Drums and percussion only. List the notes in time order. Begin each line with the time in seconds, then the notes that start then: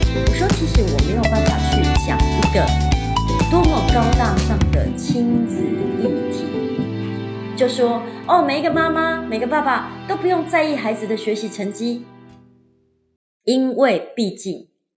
0.02 kick, closed hi-hat
0.27 kick, closed hi-hat
0.39 closed hi-hat
0.51 snare, clap
0.75 kick, closed hi-hat
0.87 closed hi-hat
0.99 kick, closed hi-hat
1.23 closed hi-hat
1.35 closed hi-hat
1.47 snare, clap
1.60 closed hi-hat
1.72 closed hi-hat
1.84 closed hi-hat
1.96 kick, closed hi-hat
2.08 closed hi-hat
2.20 kick, closed hi-hat
2.32 closed hi-hat
2.44 snare, clap
2.56 closed hi-hat
2.67 closed hi-hat
2.80 closed hi-hat
2.92 kick, closed hi-hat
3.04 closed hi-hat
3.16 closed hi-hat
3.28 closed hi-hat
3.41 snare, clap
3.53 closed hi-hat
3.64 kick, closed hi-hat
3.77 closed hi-hat
3.89 kick, closed hi-hat
4.01 snare
4.13 kick, closed hi-hat
4.25 closed hi-hat
4.37 snare
4.61 mid tom
4.73 floor tom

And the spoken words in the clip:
我说其实我没有办法去讲一个多么高大上的亲子议题，就说哦，每一个妈妈、每个爸爸都不用在意孩子的学习成绩，因为毕竟，